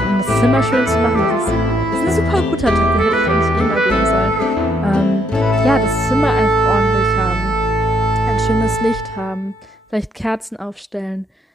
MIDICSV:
0, 0, Header, 1, 5, 480
1, 0, Start_track
1, 0, Tempo, 597015
1, 228, Time_signature, 2, 2, 24, 8
1, 2629, Tempo, 652174
1, 3589, Tempo, 746269
1, 4069, Tempo, 788436
1, 6869, End_track
2, 0, Start_track
2, 0, Title_t, "Accordion"
2, 0, Program_c, 0, 21
2, 0, Note_on_c, 0, 71, 81
2, 85, Note_off_c, 0, 71, 0
2, 236, Note_on_c, 0, 67, 66
2, 455, Note_off_c, 0, 67, 0
2, 475, Note_on_c, 0, 69, 68
2, 595, Note_off_c, 0, 69, 0
2, 596, Note_on_c, 0, 71, 70
2, 704, Note_off_c, 0, 71, 0
2, 716, Note_on_c, 0, 69, 74
2, 948, Note_on_c, 0, 67, 54
2, 959, Note_off_c, 0, 69, 0
2, 1071, Note_off_c, 0, 67, 0
2, 1081, Note_on_c, 0, 65, 59
2, 1197, Note_off_c, 0, 65, 0
2, 1201, Note_on_c, 0, 64, 67
2, 1880, Note_off_c, 0, 64, 0
2, 2161, Note_on_c, 0, 67, 70
2, 2390, Note_on_c, 0, 69, 76
2, 2401, Note_off_c, 0, 67, 0
2, 2479, Note_on_c, 0, 72, 57
2, 2482, Note_off_c, 0, 69, 0
2, 2507, Note_on_c, 0, 71, 76
2, 2508, Note_off_c, 0, 72, 0
2, 2617, Note_on_c, 0, 67, 70
2, 2633, Note_off_c, 0, 71, 0
2, 2966, Note_on_c, 0, 71, 66
2, 2979, Note_off_c, 0, 67, 0
2, 3083, Note_on_c, 0, 69, 67
2, 3092, Note_off_c, 0, 71, 0
2, 3556, Note_off_c, 0, 69, 0
2, 4072, Note_on_c, 0, 69, 79
2, 4121, Note_on_c, 0, 71, 63
2, 4124, Note_off_c, 0, 69, 0
2, 4182, Note_off_c, 0, 71, 0
2, 4186, Note_on_c, 0, 69, 90
2, 6271, Note_off_c, 0, 69, 0
2, 6869, End_track
3, 0, Start_track
3, 0, Title_t, "Clarinet"
3, 0, Program_c, 1, 71
3, 0, Note_on_c, 1, 71, 85
3, 104, Note_off_c, 1, 71, 0
3, 209, Note_on_c, 1, 67, 82
3, 458, Note_on_c, 1, 69, 85
3, 471, Note_off_c, 1, 67, 0
3, 580, Note_on_c, 1, 71, 86
3, 592, Note_off_c, 1, 69, 0
3, 688, Note_off_c, 1, 71, 0
3, 692, Note_on_c, 1, 69, 84
3, 927, Note_on_c, 1, 67, 84
3, 939, Note_off_c, 1, 69, 0
3, 1046, Note_on_c, 1, 65, 76
3, 1058, Note_off_c, 1, 67, 0
3, 1157, Note_off_c, 1, 65, 0
3, 1162, Note_on_c, 1, 64, 61
3, 1861, Note_off_c, 1, 64, 0
3, 2142, Note_on_c, 1, 67, 79
3, 2367, Note_off_c, 1, 67, 0
3, 2402, Note_on_c, 1, 69, 95
3, 2519, Note_on_c, 1, 71, 93
3, 2531, Note_off_c, 1, 69, 0
3, 2635, Note_off_c, 1, 71, 0
3, 2642, Note_on_c, 1, 67, 81
3, 2875, Note_on_c, 1, 69, 77
3, 2887, Note_off_c, 1, 67, 0
3, 2981, Note_off_c, 1, 69, 0
3, 2985, Note_on_c, 1, 71, 103
3, 3090, Note_off_c, 1, 71, 0
3, 3099, Note_on_c, 1, 69, 82
3, 3564, Note_off_c, 1, 69, 0
3, 4068, Note_on_c, 1, 69, 86
3, 6153, Note_off_c, 1, 69, 0
3, 6869, End_track
4, 0, Start_track
4, 0, Title_t, "Nylon-string guitar"
4, 0, Program_c, 2, 24
4, 0, Note_on_c, 2, 55, 57
4, 0, Note_on_c, 2, 59, 51
4, 2, Note_on_c, 2, 64, 57
4, 108, Note_off_c, 2, 55, 0
4, 112, Note_off_c, 2, 59, 0
4, 115, Note_off_c, 2, 64, 0
4, 222, Note_on_c, 2, 57, 78
4, 230, Note_on_c, 2, 60, 62
4, 238, Note_on_c, 2, 64, 66
4, 405, Note_off_c, 2, 57, 0
4, 409, Note_off_c, 2, 60, 0
4, 413, Note_off_c, 2, 64, 0
4, 581, Note_on_c, 2, 57, 56
4, 586, Note_on_c, 2, 60, 51
4, 594, Note_on_c, 2, 64, 58
4, 764, Note_off_c, 2, 57, 0
4, 767, Note_off_c, 2, 60, 0
4, 771, Note_off_c, 2, 64, 0
4, 942, Note_on_c, 2, 57, 59
4, 948, Note_on_c, 2, 60, 47
4, 955, Note_on_c, 2, 64, 59
4, 1065, Note_off_c, 2, 57, 0
4, 1067, Note_off_c, 2, 60, 0
4, 1071, Note_off_c, 2, 64, 0
4, 1180, Note_on_c, 2, 57, 72
4, 1185, Note_on_c, 2, 60, 62
4, 1193, Note_on_c, 2, 64, 74
4, 1363, Note_off_c, 2, 57, 0
4, 1366, Note_off_c, 2, 60, 0
4, 1370, Note_off_c, 2, 64, 0
4, 1544, Note_on_c, 2, 57, 54
4, 1548, Note_on_c, 2, 60, 60
4, 1553, Note_on_c, 2, 64, 58
4, 1724, Note_off_c, 2, 57, 0
4, 1726, Note_off_c, 2, 60, 0
4, 1729, Note_off_c, 2, 64, 0
4, 1896, Note_on_c, 2, 57, 80
4, 1902, Note_on_c, 2, 60, 71
4, 1906, Note_on_c, 2, 67, 90
4, 2020, Note_off_c, 2, 57, 0
4, 2023, Note_off_c, 2, 60, 0
4, 2026, Note_off_c, 2, 67, 0
4, 2138, Note_on_c, 2, 56, 79
4, 2144, Note_on_c, 2, 59, 65
4, 2148, Note_on_c, 2, 64, 84
4, 2322, Note_off_c, 2, 56, 0
4, 2324, Note_off_c, 2, 59, 0
4, 2327, Note_off_c, 2, 64, 0
4, 2495, Note_on_c, 2, 56, 55
4, 2501, Note_on_c, 2, 59, 51
4, 2505, Note_on_c, 2, 64, 64
4, 2681, Note_off_c, 2, 56, 0
4, 2683, Note_off_c, 2, 59, 0
4, 2685, Note_off_c, 2, 64, 0
4, 2852, Note_on_c, 2, 56, 55
4, 2861, Note_on_c, 2, 59, 54
4, 2861, Note_on_c, 2, 62, 61
4, 2972, Note_off_c, 2, 56, 0
4, 2975, Note_off_c, 2, 59, 0
4, 2976, Note_off_c, 2, 62, 0
4, 3093, Note_on_c, 2, 57, 74
4, 3096, Note_on_c, 2, 60, 69
4, 3103, Note_on_c, 2, 64, 91
4, 3274, Note_off_c, 2, 57, 0
4, 3276, Note_off_c, 2, 60, 0
4, 3279, Note_off_c, 2, 64, 0
4, 3462, Note_on_c, 2, 57, 57
4, 3470, Note_on_c, 2, 60, 53
4, 3473, Note_on_c, 2, 62, 66
4, 3647, Note_off_c, 2, 57, 0
4, 3651, Note_off_c, 2, 60, 0
4, 3652, Note_off_c, 2, 62, 0
4, 3820, Note_on_c, 2, 57, 70
4, 3823, Note_on_c, 2, 60, 64
4, 3828, Note_on_c, 2, 64, 69
4, 3944, Note_off_c, 2, 57, 0
4, 3944, Note_off_c, 2, 60, 0
4, 3947, Note_off_c, 2, 64, 0
4, 4047, Note_on_c, 2, 57, 69
4, 4067, Note_on_c, 2, 61, 68
4, 4086, Note_on_c, 2, 64, 75
4, 6133, Note_off_c, 2, 57, 0
4, 6152, Note_off_c, 2, 61, 0
4, 6171, Note_off_c, 2, 64, 0
4, 6869, End_track
5, 0, Start_track
5, 0, Title_t, "Analog synth bass"
5, 0, Program_c, 3, 38
5, 227, Note_on_c, 3, 33, 97
5, 515, Note_off_c, 3, 33, 0
5, 704, Note_on_c, 3, 40, 105
5, 993, Note_off_c, 3, 40, 0
5, 1183, Note_on_c, 3, 33, 98
5, 1472, Note_off_c, 3, 33, 0
5, 1663, Note_on_c, 3, 40, 105
5, 1951, Note_off_c, 3, 40, 0
5, 2140, Note_on_c, 3, 28, 96
5, 2432, Note_off_c, 3, 28, 0
5, 2627, Note_on_c, 3, 40, 101
5, 2906, Note_off_c, 3, 40, 0
5, 3090, Note_on_c, 3, 33, 92
5, 3389, Note_off_c, 3, 33, 0
5, 3583, Note_on_c, 3, 40, 105
5, 3873, Note_off_c, 3, 40, 0
5, 4068, Note_on_c, 3, 33, 101
5, 6153, Note_off_c, 3, 33, 0
5, 6869, End_track
0, 0, End_of_file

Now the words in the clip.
um das Zimmer schön zu machen. Das ist, das ist ein super guter Tipp, den hätte ich eigentlich eben erwähnen sollen. Ähm, ja, das Zimmer einfach ordentlich haben, ein schönes Licht haben, vielleicht Kerzen aufstellen,